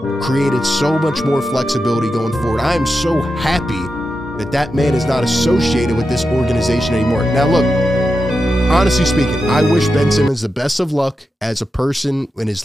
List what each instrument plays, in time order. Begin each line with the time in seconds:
Already playing: harp F3 A#3 F4
0.02 grand piano G2, harp G2, clarinet G4, oboe A#4, flute section D6
0.40 harp G3, grand piano D4, clarinet F4
0.78 grand piano F4, clarinet F4, harp G4
1.16 grand piano A#3, clarinet A4, harp D5, oboe D5
1.55 harp D4, clarinet G4, grand piano D5
1.92 harp D3, clarinet F4, grand piano A#4
2.32 grand piano D2, harp D3, clarinet E4, oboe C5, flute section C6
2.72 harp A3, grand piano D4, clarinet D4
3.12 grand piano F3 A4, harp C4 D5, clarinet E4
3.52 grand piano A#1, harp A#2, clarinet F4, oboe A#4, flute section D6
3.93 harp G#3, grand piano D4
4.33 grand piano F4 G#4, harp F4 D5
4.74 grand piano D#2, cello section D#2, double bass section D#2, harp D#3, viola section D#3 F#3, violin section A#3 F#4 F#5, clarinet A#4
4.97 viola section D#3 F#3, violin section D#4 A#4
5.15 grand piano A#2, viola section D#3 F#3, harp F#3, violin section A#3 F#4 A#5
5.36 viola section D#3 F#3, violin section D#4 A#4
5.57 viola section D#3 F#3, violin section A#3 F#4 G#5, grand piano F#4, harp F#4
5.79 viola section D#3 F#3, violin section D#4 A#4
5.99 double bass section D#2, cello section D#2, viola section D#3 F#3, violin section A#3 F#4 F#5, grand piano D#4, harp D#5, clarinet D#5
6.19 viola section D#3 F#3, violin section D#4 A#4
6.38 viola section D#3 F#3, violin section A#3 F#4 A#5, grand piano F#4, harp F#4
6.58 viola section D#3 F#3, violin section D#4 A#4
6.77 viola section D#3 F#3, violin section A#3 F#4 B5, harp D#4, grand piano D#4
6.97 viola section D#3 F#3, violin section D#4 A#4
7.15 double bass section B1, grand piano B1, harp B2, cello section B2, viola section D3 B3, violin section B3 F#4, clarinet C#5
7.35 viola section F#3 D4, violin section D4 B4
7.53 grand piano F#2, viola section D3 B3, harp F#3, violin section B3 F#4
7.73 viola section F#3 D4, violin section D4 B4
7.91 viola section D3 B3, violin section B3 F#4, harp F#4, grand piano F#4
8.10 viola section F#3 D4, violin section D4 B4
8.28 double bass section B1, cello section B2, viola section D3 B3, violin section B3 F#4 D6, grand piano D4, clarinet B4, harp D5
8.48 viola section F#3 D4, violin section D4 B4
8.66 viola section D3 B3, violin section B3 F#4, harp F#4, grand piano F#4
8.86 viola section F#3 D4, violin section D4 B4
9.04 viola section D3 B3, harp B3, violin section B3 F#4, grand piano D4
9.23 viola section F#3 D4, violin section D4 B4
9.40 double bass section G#1, harp G#2, cello section G#2, grand piano G#2, viola section G#3 B3, violin section F#4 G#4 D#6, clarinet G#4
9.61 viola section F#3 G#3, violin section D#4 F#4
9.80 grand piano D#3, harp G#3, viola section G#3 B3, violin section F#4 G#4 C#6
9.99 viola section F#3 G#3, violin section D#4 F#4
10.19 viola section G#3 B3, harp F#4, violin section F#4 G#4 B5, grand piano F#4